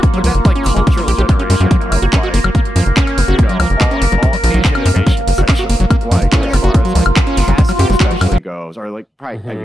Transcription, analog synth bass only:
\new Staff \with { instrumentName = "Analog synth bass" } { \clef bass \time 4/4 \key fis \major \tempo 4 = 143 r8 cis,16 fis,,16 r8 fis,,16 fis,,16 r8 ais,,16 ais,,16 r8 fis,16 fis,16 | r8 fis,,16 fis,,16 r8 fis,,16 fis,,16 r8 fis,16 fis,,16 r8 fis,,16 fis,,16 | r8 cis,16 fis,,16 r8 fis,,16 fis,,16 r8 ais,,16 ais,,16 r8 fis,16 fis,16 | r8 fis,,16 fis,,16 r8 fis,,16 fis,,16 r8 fis,16 fis,,16 r8 fis,,16 fis,,16 |
r8 cis,16 fis,,16 r8 fis,,16 fis,,16 r8 fis,16 fis,,16 r8 fis,16 fis,,16 | }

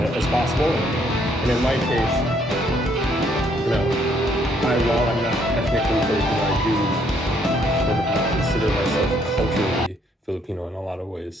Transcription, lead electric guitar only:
\new Staff \with { instrumentName = "Lead electric guitar" } { \time 4/4 \key e \minor \tempo 4 = 170 r1 | r4 \tuplet 3/2 { a''8 g''8 e''8 d''8 e''8 d''8 b'8 a'8 b'8 } | \tuplet 3/2 { a'8 g'8 e'8 g'8 g'4~ } g'2~ | g'8 r8 \tuplet 3/2 { a'8 b'8 a'8 b'8 d''8 b'8 d''8 e''8 d''8 } |
\tuplet 3/2 { e''8 g''8 e''8 g''8 a''8 g''8 a''8 b''8 b''8~ } b''8 r8 | r4 \tuplet 3/2 { e''8 g''8 e''8 e''8 g''8 e''8 e''8 g''8 e''8 } | b'2. r8 <b' g''>8 | }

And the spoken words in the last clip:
as possible. And and in my case, you know, I while I'm not ethnically Filipino, I do sort of consider myself culturally Filipino in a lot of ways.